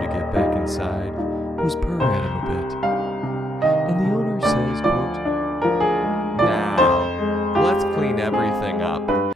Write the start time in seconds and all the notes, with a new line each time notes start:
Already playing: D#1 D#2 D#5
0.35 G3 D#4 F4
1.17 G3 D#4 F4
1.58 A#4
2.00 C2 C5
2.43 C3
2.83 G3 F5
3.23 C3
3.62 D#3 D#5
4.05 C3
4.43 D2 D5
4.84 F3 D5
5.25 D4
5.62 F3 A#4
5.80 G#4
6.03 G#3
6.39 F3 D5
6.78 F2 C5
7.19 G#3
7.55 F4 G4
7.94 G#3
8.32 C4 G#4
8.70 G#3
9.08 G2 B4